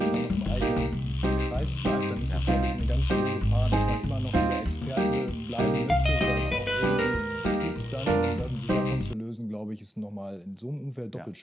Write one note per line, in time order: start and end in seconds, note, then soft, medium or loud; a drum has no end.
0.00 0.18 D#2 loud
0.00 0.20 A#3 medium
0.00 0.21 D#4 medium
0.00 0.21 G4 medium
0.00 short guiro medium
0.14 high conga medium
0.14 short guiro medium
0.30 0.42 D#2 medium
0.30 high conga medium
0.30 long guiro medium
0.45 0.59 G1 medium
0.45 low conga medium
0.61 0.75 A#1 medium
0.61 0.83 A#3 medium
0.61 0.83 D#4 medium
0.61 0.83 G4 medium
0.61 short guiro medium
0.76 0.91 C2 medium
0.76 low conga medium
0.76 short guiro medium
0.92 1.42 C2 loud
0.92 high conga soft
0.92 long guiro medium
1.23 1.45 C4 medium
1.23 1.45 D#4 medium
1.23 1.45 G4 medium
1.23 high conga medium
1.23 short guiro medium
1.39 short guiro medium
1.54 1.79 C2 medium
1.54 high conga soft
1.54 long guiro medium
1.85 2.10 G2 medium
1.85 2.07 C4 medium
1.85 2.07 D#4 medium
1.85 2.07 G4 medium
1.85 high conga medium
1.85 short guiro medium
2.01 short guiro medium
2.16 2.66 C2 medium
2.16 high conga soft
2.16 long guiro medium
2.33 low conga medium
2.47 2.69 C4 medium
2.47 2.69 D#4 medium
2.47 2.70 F4 medium
2.47 high conga medium
2.47 short guiro medium
2.63 short guiro medium
2.79 3.04 C2 medium
2.79 high conga soft
2.79 long guiro medium
3.09 3.35 G2 medium
3.09 3.32 C4 medium
3.09 3.32 D#4 medium
3.09 3.32 G4 medium
3.09 high conga medium
3.09 low conga medium
3.09 short guiro medium
3.25 short guiro medium
3.41 3.91 G#1 loud
3.41 high conga soft
3.41 long guiro medium
3.72 3.94 C4 medium
3.72 3.94 D#4 medium
3.72 3.94 G#4 medium
3.72 high conga medium
3.72 short guiro medium
3.88 short guiro medium
4.03 4.28 G#1 medium
4.03 high conga soft
4.03 long guiro medium
4.33 4.59 D#2 medium
4.33 4.56 C4 medium
4.33 4.56 D#4 medium
4.33 4.56 F4 loud
4.33 high conga medium
4.33 short guiro medium
4.50 short guiro medium
4.65 5.15 D#2 loud
4.65 high conga soft
4.65 long guiro medium
4.82 low conga medium
4.96 5.18 A#3 medium
4.96 5.18 D#4 medium
4.96 5.18 G4 medium
4.96 high conga medium
4.96 short guiro medium
5.12 short guiro medium
5.28 5.53 D#2 medium
5.28 high conga soft
5.28 long guiro medium
5.58 5.84 A#1 medium
5.58 5.80 A#3 medium
5.58 5.80 D#4 medium
5.58 5.80 G4 medium
5.58 high conga medium
5.58 low conga medium
5.58 short guiro medium
5.74 short guiro medium
5.90 6.15 C2 medium
5.90 5.95 F5 medium
5.90 long guiro medium
6.05 6.20 D#5 medium
6.21 6.46 C2 medium
6.21 6.42 C4 medium
6.21 6.43 D#4 medium
6.21 6.43 G4 medium
6.21 6.50 D#5 medium
6.21 high conga medium
6.21 short guiro medium
6.37 short guiro medium
6.52 6.77 G1 loud
6.52 6.57 B4 medium
6.52 high conga soft
6.52 long guiro medium
6.67 6.98 B4 medium
6.82 7.08 D2 medium
6.82 7.04 B3 medium
6.82 7.04 D4 medium
6.82 7.05 G4 medium
6.82 high conga medium
6.82 short guiro medium
6.98 8.19 A#4 medium
6.98 short guiro medium
7.14 7.39 D#2 medium
7.14 high conga soft
7.14 long guiro medium
7.44 7.70 D#2 medium
7.44 7.66 A#3 medium
7.44 7.66 D#4 medium
7.44 7.67 G4 medium
7.44 high conga medium
7.44 short guiro medium
7.60 short guiro medium
7.76 8.01 A#1 medium
7.76 high conga soft
7.76 long guiro medium
8.06 8.32 F2 medium
8.06 8.28 D4 medium
8.06 8.29 F4 medium
8.06 8.29 A#4 loud
8.06 high conga medium
8.06 low conga medium
8.06 short guiro medium
8.23 short guiro medium
8.38 8.63 C2 medium
8.38 high conga soft
8.38 long guiro medium
8.69 8.94 C2 medium
8.69 8.91 D#4 medium
8.69 8.91 G4 medium
8.69 8.91 C5 medium
8.69 high conga medium
8.69 short guiro medium
8.85 short guiro medium
9.00 9.13 G1 medium
9.00 high conga soft
9.00 long guiro medium